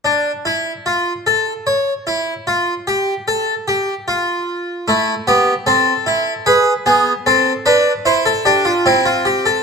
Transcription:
\new Staff \with { instrumentName = "Harpsichord" } { \time 3/4 \key a \phrygian \tempo 4 = 75 << { d'8 e'8 f'8 a'8 cis''8 e'8 | f'8 g'8 a'8 g'8 f'4 | e'8 g'8 a'4 b'8 gis'8 | a'8 b'8 c''16 a'16 g'16 f'16 e'16 f'16 g'16 a'16 | } \\ { r2. | r2. | a8 b8 c'8 e'8 gis'8 b8 | c'8 d'8 e'8 d'8 c'4 | } >> }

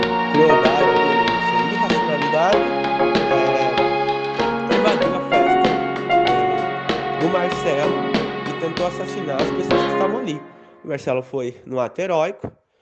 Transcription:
<<
  \new Staff \with { instrumentName = "Violin section" } { \time 4/4 \key des \major \tempo 4 = 96 <bes' bes''>1 | <aes' aes''>1 | r1 | r1 |
r1 | }
  \new Staff \with { instrumentName = "Grand piano" } { \time 4/4 \key des \major << { r1 | r2. <bes bes'>8 <ces' ces''>8 | <des' des''>8 <f' f''>16 <ges' ges''>4 <f' f''>16 <ges' ges''>2~ | <ges' ges''>2. r4 |
r1 | } \\ { <ges' bes' des''>8 r16 <ges' bes' ees''>16 r16 <ges' a' bes' des''>4. r4 r16 | <f' aes' des''>8 r16 <f' aes' des''>16 r16 <f' aes' des''>8 r16 <f' aes' des''>4. r8 | r1 | r2. r8 <aes des' f' des''>8 |
r1 | } >> }
  \new Staff \with { instrumentName = "Grand piano" } { \clef bass \time 4/4 \key des \major <bes, bes>4 r2. | <des aes>4. r2 r8 | r8 <ges aes des'>2.~ <ges aes des'>8~ | <ges aes des'>8 <ges aes des'>8 r2 <ges aes des'>8 des,8 |
r1 | }
  \new Staff \with { instrumentName = "String section" } { \clef bass \time 4/4 \key des \major r1 | r1 | <des ges aes ges'>1~ | <des ges aes ges'>2.~ <des ges aes ges'>8 <des f aes f'>8 |
r1 | }
  \new Staff \with { instrumentName = "Fingered electric bass" } { \clef bass \time 4/4 \key des \major bes,,8. ges,,16 bes,,4 bes,,4. r8 | des,8. ees,16 des,4 des,4. r8 | des,8. ees,16 des,4 des,4. r8 | des,8. ees,16 des,4 des,4. des,8 |
r1 | }
  \new DrumStaff \with { instrumentName = "Drums" } \drummode { \time 4/4 <bd cymr>8 <cymr tomfh>8 <bd cymr sn>8 <cymr tomfh>16 cymr16 <bd cymr>8 cymr16 cymr16 <bd cymr sn>8 <cymr sn tomfh>8 | <bd cymr>8 <cymr tomfh>8 <bd cymr sn>8 cymr16 cymr16 <bd cymr>8 cymr16 cymr16 <bd sn>8 sn16 sn16 | <hh bd>8 <hh tomfh>8 <hh bd sn>8 <hh tomfh>16 hh16 <hh bd>8 hh8 <hh bd sn>8 <hh tomfh>8 | <hh bd>8 <hh tomfh>8 <hh bd sn>8 <hh tomfh>8 <hh bd>8 hh8 <bd sn>8 <cymc bd>8 |
r4 r4 r4 r4 | }
>>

